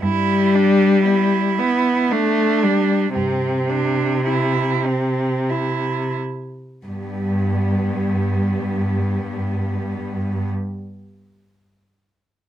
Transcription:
cello
0.02 G2 G3 E4
0.55 D4
1.05 B3 E4
1.59 B3
2.09 A3 B3 D4
2.63 G3
3.13 G2 C3 C4
3.70 D4
4.26 E4
4.87 C4
5.50 E4
6.87 G2 G3 B3

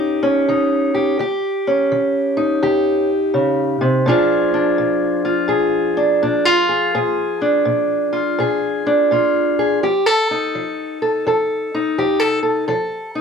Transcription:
steel-string acoustic guitar
Already playing: D#3 C#4 D#4 G4
0.23 C#4
0.48 D#3 D#4
0.94 G4
1.19 D#3 G4
1.67 C#4
1.92 D#3
2.37 D#4
2.63 D#3 G4
3.34 C#3
3.81 C3
4.06 A#2 F3 D4 F4 G#4
4.54 D4
4.78 A#2
5.25 F4
5.48 A#2 G#4
5.97 D4
6.23 A#2 D4
6.45 F4
6.69 G#4
6.95 A#2 G#4
7.42 D4
7.65 A#2
8.13 F4
8.39 A#2 G#4
8.86 D4
9.11 A#2 F4
9.59 G#4
9.83 F3 G4
10.06 A4
10.31 D#4
10.55 F3
11.02 A4
11.27 F3 A4
11.74 D#4
11.98 F3 G4
12.20 A4
12.43 A4
12.68 F3 A4
13.15 D#4

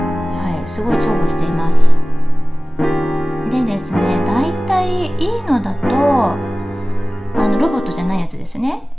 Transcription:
grand piano
Already playing: F2 G#3 C4 D#4 G4 G#4
0.89 D#3 A#3 C#4 F4
0.94 G4
2.79 D#3 A#3 C#4 F4
2.83 G4
3.93 G2 A#3 D4 F4
3.98 B3 G#4
5.83 G2 B3 D4 F4
5.87 G#4
7.35 A#3 C4 D#4
7.39 G4

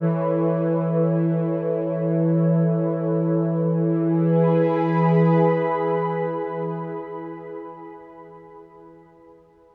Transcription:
analog synth pad
Already playing: E3 E4 A4 B4 C#5
3.65 E3
3.85 E4
3.99 G#4
4.13 B4
4.30 B5

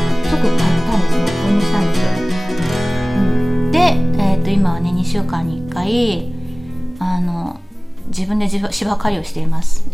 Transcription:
steel-string acoustic guitar
0.09 E3 B3 E4 G#4
0.23 E3 B3 E4 G#4
0.44 E3 B3 E4 G#4
0.58 E2 B2 E3 B3 E4 G#4
0.77 E3 B3 E4 G#4
0.92 E3 B3 E4 G#4
1.11 E3 B3 E4 G#4
1.27 E2 B2 E3 B3 E4 G#4
1.46 E3 B3 E4 G#4
1.60 E3 B3 E4 G#4
1.80 E3 B3 E4 G#4
1.94 B2 F#3 B3 D#4 F#4
2.15 B3 D#4 F#4
2.29 F#3 B3 D#4 F#4
2.49 B3 D#4 F#4
2.57 E2
2.62 B2 E3
2.69 G#3 B3
2.75 G#4

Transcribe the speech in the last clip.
即買ったんですね購入したんですよ。うん、で、えー、と今はね2週間に1回 あの自分で芝刈りをしています。